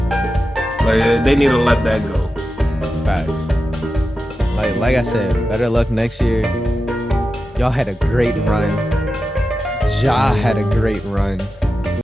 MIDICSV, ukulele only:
0, 0, Header, 1, 2, 480
1, 0, Start_track
1, 0, Key_signature, -2, "major"
1, 0, Tempo, 451128
1, 848, Time_signature, 4, 2, 24, 8
1, 12780, End_track
2, 0, Start_track
2, 0, Title_t, "Ukulele"
2, 0, Program_c, 0, 24
2, 0, Note_on_c, 0, 62, 88
2, 0, Note_on_c, 0, 65, 81
2, 0, Note_on_c, 0, 70, 85
2, 111, Note_off_c, 0, 62, 0
2, 112, Note_off_c, 0, 65, 0
2, 113, Note_off_c, 0, 70, 0
2, 245, Note_on_c, 0, 65, 67
2, 251, Note_on_c, 0, 62, 73
2, 251, Note_on_c, 0, 69, 71
2, 464, Note_off_c, 0, 65, 0
2, 465, Note_off_c, 0, 69, 0
2, 466, Note_off_c, 0, 62, 0
2, 610, Note_on_c, 0, 70, 83
2, 616, Note_on_c, 0, 65, 64
2, 622, Note_on_c, 0, 62, 59
2, 755, Note_off_c, 0, 70, 0
2, 756, Note_off_c, 0, 62, 0
2, 756, Note_off_c, 0, 65, 0
2, 854, Note_on_c, 0, 63, 85
2, 857, Note_on_c, 0, 67, 57
2, 862, Note_on_c, 0, 70, 87
2, 995, Note_off_c, 0, 67, 0
2, 997, Note_off_c, 0, 63, 0
2, 1000, Note_off_c, 0, 70, 0
2, 1097, Note_on_c, 0, 72, 85
2, 1103, Note_on_c, 0, 67, 62
2, 1106, Note_on_c, 0, 63, 63
2, 1382, Note_off_c, 0, 72, 0
2, 1383, Note_off_c, 0, 63, 0
2, 1383, Note_off_c, 0, 67, 0
2, 1562, Note_on_c, 0, 72, 92
2, 1568, Note_on_c, 0, 67, 69
2, 1570, Note_on_c, 0, 63, 69
2, 1710, Note_off_c, 0, 63, 0
2, 1711, Note_off_c, 0, 72, 0
2, 1712, Note_off_c, 0, 67, 0
2, 1809, Note_on_c, 0, 63, 75
2, 1815, Note_on_c, 0, 67, 63
2, 1820, Note_on_c, 0, 72, 70
2, 2025, Note_off_c, 0, 72, 0
2, 2026, Note_off_c, 0, 63, 0
2, 2026, Note_off_c, 0, 67, 0
2, 2161, Note_on_c, 0, 70, 80
2, 2167, Note_on_c, 0, 67, 68
2, 2168, Note_on_c, 0, 63, 69
2, 2381, Note_off_c, 0, 70, 0
2, 2382, Note_off_c, 0, 63, 0
2, 2383, Note_off_c, 0, 67, 0
2, 2507, Note_on_c, 0, 70, 100
2, 2512, Note_on_c, 0, 63, 85
2, 2513, Note_on_c, 0, 67, 77
2, 2663, Note_off_c, 0, 63, 0
2, 2663, Note_off_c, 0, 70, 0
2, 2665, Note_off_c, 0, 67, 0
2, 2743, Note_on_c, 0, 70, 97
2, 2748, Note_on_c, 0, 63, 85
2, 2754, Note_on_c, 0, 67, 78
2, 2901, Note_off_c, 0, 70, 0
2, 2902, Note_off_c, 0, 63, 0
2, 2902, Note_off_c, 0, 67, 0
2, 2990, Note_on_c, 0, 72, 91
2, 2992, Note_on_c, 0, 67, 70
2, 2994, Note_on_c, 0, 63, 77
2, 3286, Note_off_c, 0, 63, 0
2, 3287, Note_off_c, 0, 67, 0
2, 3288, Note_off_c, 0, 72, 0
2, 3481, Note_on_c, 0, 67, 77
2, 3485, Note_on_c, 0, 63, 85
2, 3490, Note_on_c, 0, 70, 97
2, 3629, Note_off_c, 0, 63, 0
2, 3630, Note_off_c, 0, 67, 0
2, 3630, Note_off_c, 0, 70, 0
2, 3713, Note_on_c, 0, 70, 100
2, 3718, Note_on_c, 0, 63, 83
2, 3723, Note_on_c, 0, 67, 69
2, 3936, Note_off_c, 0, 70, 0
2, 3939, Note_off_c, 0, 63, 0
2, 3939, Note_off_c, 0, 67, 0
2, 4068, Note_on_c, 0, 70, 90
2, 4072, Note_on_c, 0, 67, 74
2, 4073, Note_on_c, 0, 63, 92
2, 4294, Note_off_c, 0, 67, 0
2, 4294, Note_off_c, 0, 70, 0
2, 4296, Note_off_c, 0, 63, 0
2, 4427, Note_on_c, 0, 63, 80
2, 4433, Note_on_c, 0, 67, 69
2, 4433, Note_on_c, 0, 70, 95
2, 4582, Note_off_c, 0, 63, 0
2, 4582, Note_off_c, 0, 67, 0
2, 4584, Note_off_c, 0, 70, 0
2, 4668, Note_on_c, 0, 65, 73
2, 4673, Note_on_c, 0, 70, 82
2, 4674, Note_on_c, 0, 62, 77
2, 5038, Note_off_c, 0, 70, 0
2, 5039, Note_off_c, 0, 65, 0
2, 5041, Note_off_c, 0, 62, 0
2, 5275, Note_on_c, 0, 62, 65
2, 5281, Note_on_c, 0, 65, 58
2, 5283, Note_on_c, 0, 70, 78
2, 5353, Note_off_c, 0, 62, 0
2, 5354, Note_off_c, 0, 65, 0
2, 5356, Note_off_c, 0, 70, 0
2, 5383, Note_on_c, 0, 69, 80
2, 5388, Note_on_c, 0, 65, 62
2, 5391, Note_on_c, 0, 62, 67
2, 5972, Note_off_c, 0, 62, 0
2, 5973, Note_off_c, 0, 65, 0
2, 5974, Note_off_c, 0, 69, 0
2, 6596, Note_on_c, 0, 62, 87
2, 6598, Note_on_c, 0, 65, 70
2, 6606, Note_on_c, 0, 70, 80
2, 6747, Note_off_c, 0, 65, 0
2, 6748, Note_off_c, 0, 62, 0
2, 6748, Note_off_c, 0, 70, 0
2, 6838, Note_on_c, 0, 70, 66
2, 6844, Note_on_c, 0, 65, 59
2, 6850, Note_on_c, 0, 62, 62
2, 7133, Note_off_c, 0, 62, 0
2, 7133, Note_off_c, 0, 65, 0
2, 7133, Note_off_c, 0, 70, 0
2, 7314, Note_on_c, 0, 62, 68
2, 7320, Note_on_c, 0, 65, 68
2, 7325, Note_on_c, 0, 70, 75
2, 7898, Note_off_c, 0, 62, 0
2, 7901, Note_off_c, 0, 70, 0
2, 7902, Note_off_c, 0, 65, 0
2, 8522, Note_on_c, 0, 70, 104
2, 8528, Note_on_c, 0, 63, 82
2, 8533, Note_on_c, 0, 67, 71
2, 8888, Note_off_c, 0, 63, 0
2, 8888, Note_off_c, 0, 67, 0
2, 8888, Note_off_c, 0, 70, 0
2, 9128, Note_on_c, 0, 67, 66
2, 9133, Note_on_c, 0, 63, 63
2, 9140, Note_on_c, 0, 70, 66
2, 9201, Note_off_c, 0, 67, 0
2, 9202, Note_off_c, 0, 63, 0
2, 9203, Note_off_c, 0, 70, 0
2, 9240, Note_on_c, 0, 67, 69
2, 9243, Note_on_c, 0, 70, 78
2, 9247, Note_on_c, 0, 63, 66
2, 9821, Note_off_c, 0, 67, 0
2, 9823, Note_off_c, 0, 63, 0
2, 9823, Note_off_c, 0, 70, 0
2, 10451, Note_on_c, 0, 68, 62
2, 10453, Note_on_c, 0, 72, 69
2, 10454, Note_on_c, 0, 63, 68
2, 10594, Note_off_c, 0, 72, 0
2, 10595, Note_off_c, 0, 68, 0
2, 10596, Note_off_c, 0, 63, 0
2, 10689, Note_on_c, 0, 63, 69
2, 10694, Note_on_c, 0, 68, 57
2, 10697, Note_on_c, 0, 74, 75
2, 10978, Note_off_c, 0, 63, 0
2, 10978, Note_off_c, 0, 68, 0
2, 10981, Note_off_c, 0, 74, 0
2, 11156, Note_on_c, 0, 74, 88
2, 11164, Note_on_c, 0, 67, 67
2, 11169, Note_on_c, 0, 63, 76
2, 11742, Note_off_c, 0, 63, 0
2, 11742, Note_off_c, 0, 67, 0
2, 11742, Note_off_c, 0, 74, 0
2, 12371, Note_on_c, 0, 62, 89
2, 12375, Note_on_c, 0, 65, 78
2, 12379, Note_on_c, 0, 70, 78
2, 12731, Note_off_c, 0, 70, 0
2, 12732, Note_off_c, 0, 62, 0
2, 12732, Note_off_c, 0, 65, 0
2, 12780, End_track
0, 0, End_of_file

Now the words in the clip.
Like they need to let that go. Facts like like I said, better luck next year. Y'all had a great run. Ja had a great run.